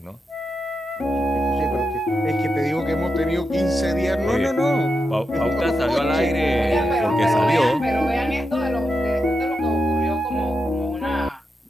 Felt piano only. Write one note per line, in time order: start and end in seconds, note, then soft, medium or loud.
1.00 1.53 C#4 medium
1.71 1.98 F#4 medium
2.06 2.60 E4 medium
2.78 3.05 C#4 medium
3.14 3.41 E4 medium
3.50 4.03 C#4 medium
4.21 4.48 F#4 medium
4.57 5.11 E4 medium
5.28 5.55 C#4 medium
5.65 5.91 E4 medium
6.00 6.54 C#4 medium
6.72 6.99 F4 medium
7.08 7.62 D#4 medium
7.80 8.06 C4 medium
8.15 8.42 C#4 medium
8.51 9.05 C4 medium
9.23 9.50 E4 medium
9.59 10.12 D#4 medium
10.30 10.57 C4 medium
10.66 10.92 D#4 medium
11.01 11.29 C#4 medium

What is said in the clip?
¿no? Oye, qué cosa, pero que es que te digo que hemos tenido 15 días. No, Oye, no, no. Pau- Pauta salió al aire Oye, pero, porque pero salió. Vean, pero vean esto de los, de- esto es lo que ocurrió como, como una